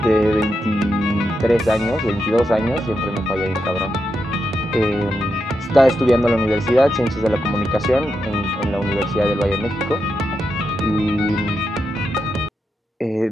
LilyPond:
<<
  \new Staff \with { instrumentName = "Clean electric guitar" } { \time 4/4 \key a \lydian \tempo 4 = 154 gis'8 b'16 dis''16 cis''16 e''8 gis'16 b'16 gis'16 cis''8 b'16 gis'16 b'16 b'16 | cis''16 dis''16 fis''16 b'16 cis''16 dis''16 dis''16 gis'16 a'8 b'16 cis''16 dis''8 dis''8 | cis''16 dis''16 fis''16 b'16 cis''16 dis''16 dis''16 gis'16 a'8 b'16 cis''16 dis''8 dis''8 | c''16 dis''16 fis''16 b'16 c''16 dis''16 dis''16 gis'16 a'8 b'16 c''16 dis''8 dis''8 |
cis''16 dis''16 fis''16 b'16 cis''16 dis''16 dis''16 gis'16 a'8 b'16 cis''16 dis''8 dis''8 | cis''16 dis''16 fis''16 b'16 cis''16 dis''16 dis''16 gis'16 a'8 b'16 cis''16 dis''8 dis''8 | cis''16 dis''16 fis''16 b'16 cis''16 dis''16 dis''16 gis'16 a'8 b'16 cis''16 dis''8 dis''8 | c''16 dis''16 fis''16 b'16 c''16 dis''16 dis''16 gis'16 a'8 b'16 c''16 dis''8 dis''8 | }
  \new Staff \with { instrumentName = "Clean electric guitar" } { \time 4/4 \key a \lydian << { <e b e' gis'>8 b4 e'8 b8 dis'8 b4 | r8 dis'8 a4 dis'8 a4 a8~ | a8 e'8 a4 e'8 a4. | e'8 c'4 e'8 a16 c'8. c'8 r8 |
dis'8 a16 b8. dis'8 b4 b8 r8 | r8 dis'8 a4 dis'8 a4 a8~ | a8 e'8 a4 e'8 a4. | e'8 a16 c'8. e'8 c'4. r8 | } \\ { cis8 e4. e,4 e4 | b,4. fis4. fis4 | fis,4. fis4. fis8 a,8~ | a,4 e4. e4 gis,8~ |
gis,4 e4. e4 gis,8 | b,4. fis4. fis4 | fis,4. fis4. fis8 a,8~ | a,4 e4. b,8 a,8 gis,8 | } >> }
  \new Staff \with { instrumentName = "Fingered electric bass" } { \clef bass \time 4/4 \key a \lydian cis,4. r8 e,8 e,4 c,8 | b,,2 dis,8 b,,4. | fis,,4. cis,8 cis,8 gis,,4 a,,8 | a,,2 c,8 a,,4 gis,,8~ |
gis,,4. b,,8 b,,8 dis,8 cis,8 b,,8 | b,,2 dis,8 b,,4. | fis,,4. cis,8 cis,8 gis,,4 a,,8 | a,,2 c,8 a,,4 gis,,8 | }
  \new DrumStaff \with { instrumentName = "Drums" } \drummode { \time 4/4 tomfh8 <tomfh toml>8 sn8 tomfh8 <bd tomfh>8. <tomfh toml>16 r16 toml16 <bd tomfh>16 toml16 | <cymc bd tomfh>8. tomfh16 r16 tomfh8. bd8 <tomfh toml>8 <sn toml>16 tomfh16 toml8 | <bd tomfh>8. tomfh16 sn16 tomfh8. bd8 <bd tomfh toml>8 toml16 tomfh16 <bd toml>16 toml16 | tomfh8. tomfh16 r16 tomfh8. bd8 <tomfh toml>8 <sn toml>16 tomfh16 <bd toml>8 |
tomfh8. tomfh16 sn16 tomfh8. bd8 <bd tomfh toml>8 toml16 tomfh16 <bd toml>16 toml16 | <bd tomfh>8. tomfh16 r16 tomfh8. bd8 <tomfh toml>8 <sn toml>16 tomfh16 toml8 | <bd tomfh>8. tomfh16 sn16 tomfh8. bd8 <bd tomfh toml>8 toml16 tomfh16 <bd toml>16 toml16 | tomfh8. tomfh16 r16 tomfh8. bd8 <tomfh toml>8 <sn toml>16 tomfh16 <bd toml>8 | }
>>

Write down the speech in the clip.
de 23 años, 22 años, siempre me falla bien cabrón. Eh, está estudiando en la universidad, Ciencias de la Comunicación, en, en la Universidad del Valle de México. Y eh,